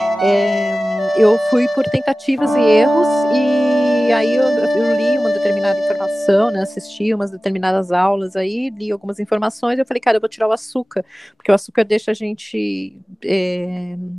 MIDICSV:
0, 0, Header, 1, 3, 480
1, 0, Start_track
1, 0, Tempo, 500000
1, 11583, End_track
2, 0, Start_track
2, 0, Title_t, "Dizi"
2, 0, Program_c, 0, 73
2, 0, Note_on_c, 0, 76, 70
2, 158, Note_off_c, 0, 76, 0
2, 170, Note_on_c, 0, 78, 71
2, 325, Note_on_c, 0, 76, 76
2, 339, Note_off_c, 0, 78, 0
2, 946, Note_on_c, 0, 74, 65
2, 961, Note_off_c, 0, 76, 0
2, 1997, Note_off_c, 0, 74, 0
2, 2397, Note_on_c, 0, 74, 63
2, 6382, Note_off_c, 0, 74, 0
2, 11583, End_track
3, 0, Start_track
3, 0, Title_t, "Hammered dulcimer"
3, 0, Program_c, 1, 15
3, 0, Note_on_c, 1, 45, 47
3, 0, Note_on_c, 1, 54, 47
3, 331, Note_off_c, 1, 45, 0
3, 1616, Note_off_c, 1, 54, 0
3, 2282, Note_on_c, 1, 50, 38
3, 2333, Note_on_c, 1, 57, 42
3, 2379, Note_on_c, 1, 62, 43
3, 8470, Note_off_c, 1, 62, 0
3, 9576, Note_off_c, 1, 57, 0
3, 10768, Note_off_c, 1, 50, 0
3, 11583, End_track
0, 0, End_of_file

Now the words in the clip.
é, eu fui por tentativas e erros, e aí eu, eu li uma determinada informação, né, assisti umas determinadas aulas aí, li algumas informações, eu falei, cara, eu vou tirar o açúcar, porque o açúcar deixa a gente é,